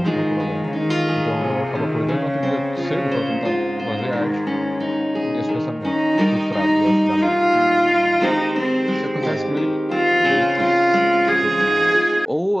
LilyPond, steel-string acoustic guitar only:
\new Staff \with { instrumentName = "Steel-string acoustic guitar" } { \time 3/4 \key ees \mixolydian \tempo 4 = 88 << { <aes ees' f' aes'>8 ees'8 ees'16 f'16 aes'4.~ | aes'8 c'8 f'8 c''8 f'8 c''8 | r8 des'8 ees'8 aes'8 r8 des'8 | <g ees' g' bes'>8 ees'4 ees'4 ees'8 |
<aes c' g' c''>8 c'4 g'4 c'8 | c'8 c'4 f'4 f'8 | } \\ { aes,2 bes,8 c8 | des2. | ees2 ees4 | ees4 g4 bes,4 |
ees4 aes4 ees4 | des4 aes4 aes,4 | } >> }